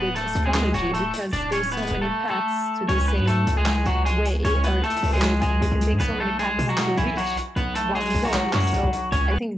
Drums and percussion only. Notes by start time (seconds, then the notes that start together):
0.15 closed hi-hat
0.35 closed hi-hat
0.54 snare, clap, closed hi-hat
0.74 closed hi-hat
0.94 closed hi-hat
1.13 closed hi-hat
1.33 closed hi-hat
1.52 closed hi-hat
1.72 closed hi-hat
1.77 closed hi-hat
1.82 closed hi-hat
1.87 closed hi-hat
2.89 closed hi-hat
3.27 closed hi-hat
3.47 closed hi-hat
3.66 snare, clap
3.85 closed hi-hat
4.06 closed hi-hat
4.25 closed hi-hat
4.44 closed hi-hat
4.63 closed hi-hat
4.83 closed hi-hat
4.90 closed hi-hat
4.96 closed hi-hat
5.03 open hi-hat
5.22 snare, clap, hi-hat pedal
5.41 closed hi-hat
5.62 closed hi-hat
5.81 closed hi-hat
6.00 closed hi-hat
6.39 closed hi-hat
6.59 closed hi-hat
6.78 snare, clap
6.97 closed hi-hat
7.18 closed hi-hat
7.37 closed hi-hat
7.56 closed hi-hat
7.75 closed hi-hat
7.95 closed hi-hat
8.00 closed hi-hat
8.05 closed hi-hat
8.10 closed hi-hat
8.14 open hi-hat
8.33 snare, clap, hi-hat pedal
8.53 snare, clap
8.60 closed hi-hat
8.67 closed hi-hat
8.73 closed hi-hat
8.93 closed hi-hat
9.12 closed hi-hat